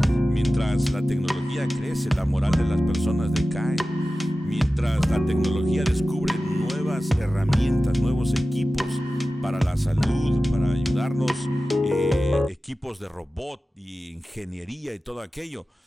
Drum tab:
HH |xxxxxx|xxxxxx|xxxxxx|xxxxxx|
SD |---r--|---r--|---r--|---r--|
BD |o----o|o----o|o-o--o|o----o|

HH |xxxxxx|
SD |---r--|
BD |o----o|